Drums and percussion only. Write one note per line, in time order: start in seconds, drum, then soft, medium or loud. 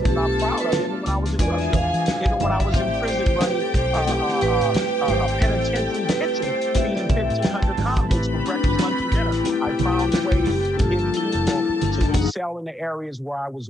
0.05 kick loud
0.05 closed hi-hat medium
0.05 muted conga soft
0.40 closed hi-hat medium
0.58 closed hi-hat medium
0.72 snare loud
0.72 closed hi-hat medium
0.72 high conga medium
1.06 closed hi-hat medium
1.06 muted conga soft
1.26 snare soft
1.26 closed hi-hat medium
1.39 kick medium
1.39 closed hi-hat medium
1.39 muted conga medium
1.58 snare soft
1.58 closed hi-hat soft
1.73 kick medium
1.73 closed hi-hat medium
1.73 low conga medium
1.94 closed hi-hat medium
2.06 snare medium
2.06 closed hi-hat medium
2.06 high conga medium
2.26 kick loud
2.26 closed hi-hat soft
2.40 closed hi-hat medium
2.40 high conga medium
2.60 kick medium
2.60 closed hi-hat medium
2.74 kick loud
2.74 closed hi-hat medium
2.74 muted conga soft
2.94 closed hi-hat soft
3.08 closed hi-hat medium
3.26 kick loud
3.26 closed hi-hat medium
3.41 snare loud
3.41 closed hi-hat loud
3.41 high conga medium
3.60 closed hi-hat soft
3.74 kick medium
3.74 closed hi-hat medium
3.74 muted conga soft
3.94 snare soft
3.94 closed hi-hat medium
4.08 closed hi-hat medium
4.08 muted conga medium
4.29 snare soft
4.41 closed hi-hat medium
4.61 closed hi-hat medium
4.74 snare loud
4.74 closed hi-hat medium
4.74 high conga medium
5.08 closed hi-hat medium
5.08 high conga medium
5.28 closed hi-hat medium
5.42 kick loud
5.42 closed hi-hat medium
5.42 muted conga soft
5.61 closed hi-hat soft
5.76 closed hi-hat medium
5.94 closed hi-hat medium
6.09 snare loud
6.09 closed hi-hat medium
6.09 high conga medium
6.28 closed hi-hat soft
6.42 closed hi-hat medium
6.42 muted conga soft
6.62 closed hi-hat medium
6.75 kick medium
6.75 closed hi-hat loud
6.75 muted conga medium
6.96 snare soft
7.09 kick loud
7.09 closed hi-hat medium
7.09 low conga medium
7.30 closed hi-hat medium
7.42 snare loud
7.42 closed hi-hat medium
7.42 high conga medium
7.62 kick medium
7.62 closed hi-hat soft
7.77 open hi-hat medium
7.77 high conga medium
7.96 kick medium
7.96 closed hi-hat medium
8.11 kick loud
8.11 closed hi-hat medium
8.46 closed hi-hat medium
8.64 kick medium
8.64 closed hi-hat medium
8.79 snare loud
8.79 closed hi-hat medium
8.79 high conga medium
8.98 closed hi-hat soft
9.12 kick medium
9.12 closed hi-hat medium
9.12 muted conga soft
9.32 snare soft
9.32 closed hi-hat medium
9.45 closed hi-hat medium
9.45 muted conga medium
9.79 closed hi-hat medium
9.79 low conga medium
9.99 closed hi-hat medium
10.12 snare loud
10.12 closed hi-hat medium
10.12 high conga medium
10.32 kick loud
10.32 closed hi-hat soft
10.46 open hi-hat medium
10.46 high conga medium
10.65 closed hi-hat medium
10.79 kick loud
10.79 closed hi-hat medium
10.79 muted conga soft
10.99 closed hi-hat soft
11.14 closed hi-hat medium
11.32 closed hi-hat medium
11.47 snare loud
11.47 closed hi-hat loud
11.47 high conga medium
11.81 closed hi-hat medium
11.81 muted conga soft
11.81 low conga medium
12.01 kick medium
12.01 snare soft
12.01 closed hi-hat medium
12.14 kick medium
12.14 closed hi-hat loud
12.14 muted conga medium